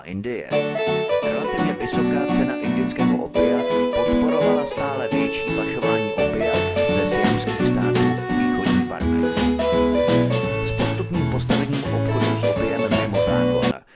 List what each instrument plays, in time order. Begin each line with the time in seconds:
0.50 steel-string acoustic guitar D3 F#3 A3 D4 F#4, fiddle A4, hollow-body jazz guitar D5
0.75 fiddle A4, hollow-body jazz guitar E5
0.86 steel-string acoustic guitar D3 F#3 A3 D4 F#4
1.09 fiddle B4, hollow-body jazz guitar D5
1.22 steel-string acoustic guitar D3 F#3 A3 D4 F#4, fiddle A4, hollow-body jazz guitar D5
1.44 fiddle F#4, hollow-body jazz guitar B4
1.57 steel-string acoustic guitar D3 F#3 A3 D4 F#4
1.80 fiddle F#4, hollow-body jazz guitar A4
1.93 steel-string acoustic guitar B2 F#3 A3 D4 F#4, fiddle D4, hollow-body jazz guitar F#4
2.28 steel-string acoustic guitar B2 F#3 A3 D4 F#4
2.62 steel-string acoustic guitar B2 F#3 A3 D4 F#4
2.98 steel-string acoustic guitar B2 F#3 A3 D4 F#4
3.34 steel-string acoustic guitar E3 G#3 B3 E4 G#4, fiddle B4, hollow-body jazz guitar D5
3.57 fiddle B4, hollow-body jazz guitar E5
3.69 steel-string acoustic guitar E3 G#3 B3 E4 G#4
3.93 fiddle B4, hollow-body jazz guitar D5
4.05 steel-string acoustic guitar E3 G#3 B3 E4 G#4
4.28 fiddle B4, hollow-body jazz guitar D5
4.40 steel-string acoustic guitar E3 G#3 B3 E4 G#4
4.57 fiddle A#4, hollow-body jazz guitar C#5
4.71 fiddle G#4, hollow-body jazz guitar B4
4.76 steel-string acoustic guitar A2 C#3 E3 A3 C#4 A4, fiddle A4, hollow-body jazz guitar C#5
5.11 steel-string acoustic guitar A2 C#3 E3 A3 C#4 A4
5.47 steel-string acoustic guitar A2 C#3 E3 A3 C#4 A4
5.81 steel-string acoustic guitar A2 C#3 E3 A3 C#4 A4, fiddle A4, hollow-body jazz guitar C#5
6.18 upright bass D2, steel-string acoustic guitar D3 F#3 A3 D4 F#4, fiddle A4, hollow-body jazz guitar D5, brush sweep
6.41 fiddle A4, hollow-body jazz guitar E5
6.52 upright bass F#1, steel-string acoustic guitar D3 F#3 A3 D4 F#4, snare, hi-hat pedal
6.75 fiddle A4, hollow-body jazz guitar D5, snare
6.88 upright bass G1, steel-string acoustic guitar D3 F#3 A3 D4 F#4, brush sweep
7.11 fiddle F#4, hollow-body jazz guitar B4
7.23 upright bass A1, steel-string acoustic guitar D3 F#3 A3 D4 F#4, snare, hi-hat pedal
7.47 fiddle F#4, hollow-body jazz guitar A4, snare
7.59 upright bass B1, steel-string acoustic guitar B2 F#3 A3 D4 F#4, fiddle D4, hollow-body jazz guitar F#4, brush sweep
7.81 fiddle D4, hollow-body jazz guitar F#4
7.94 steel-string acoustic guitar B2 F#3 A3 D4 F#4, fiddle F#4, hollow-body jazz guitar A4, snare, hi-hat pedal
8.18 fiddle F#4, hollow-body jazz guitar B4
8.28 upright bass F#1, steel-string acoustic guitar B2 F#3 A3 D4 F#4, brush sweep
8.64 steel-string acoustic guitar B2 F#3 A3 D4 F#4, snare, hi-hat pedal
9.00 upright bass E2, steel-string acoustic guitar E3 G#3 B3 E4 G#4, brush sweep
9.23 fiddle G#4, hollow-body jazz guitar B4
9.35 upright bass D2, steel-string acoustic guitar E3 G#3 B3 E4 G#4, snare, hi-hat pedal
9.59 fiddle B4, hollow-body jazz guitar E5, snare
9.71 upright bass C#2, steel-string acoustic guitar E3 G#3 B3 E4 G#4, brush sweep
9.95 fiddle B4, hollow-body jazz guitar D5
10.07 upright bass B1, steel-string acoustic guitar E3 G#3 B3 E4 G#4, snare, hi-hat pedal
10.30 fiddle A4, hollow-body jazz guitar C#5, snare
10.43 upright bass A1, steel-string acoustic guitar C#3 E3 A3 C#4 A4, brush sweep
10.78 steel-string acoustic guitar C#3 E3 A3 C#4 A4, snare, hi-hat pedal
11.13 upright bass E1, steel-string acoustic guitar C#3 E3 A3 C#4 A4, brush sweep
11.49 steel-string acoustic guitar C#3 E3 A3 C#4 A4, snare, hi-hat pedal
11.73 snare
11.84 upright bass A1, steel-string acoustic guitar C#3 E3 A3 C#4 A4, brush sweep
12.07 fiddle E4, hollow-body jazz guitar A4
12.19 steel-string acoustic guitar C#3 E3 A3 C#4 A4, snare, hi-hat pedal
12.42 fiddle B4, hollow-body jazz guitar D5, snare
12.54 upright bass G1, steel-string acoustic guitar C#3 E3 A3 C#4 A4, fiddle A4, hollow-body jazz guitar C#5, brush sweep
12.78 fiddle A4, hollow-body jazz guitar C#5
12.91 upright bass A1, steel-string acoustic guitar C#3 E3 A3 C#4 A4, fiddle C#5, hollow-body jazz guitar E5, snare, hi-hat pedal
13.14 fiddle B4, hollow-body jazz guitar D5, snare
13.26 upright bass B1, steel-string acoustic guitar B2 F#3 A3 D4 F#4, brush sweep
13.62 steel-string acoustic guitar B2 F#3 A3 D4 F#4, snare, hi-hat pedal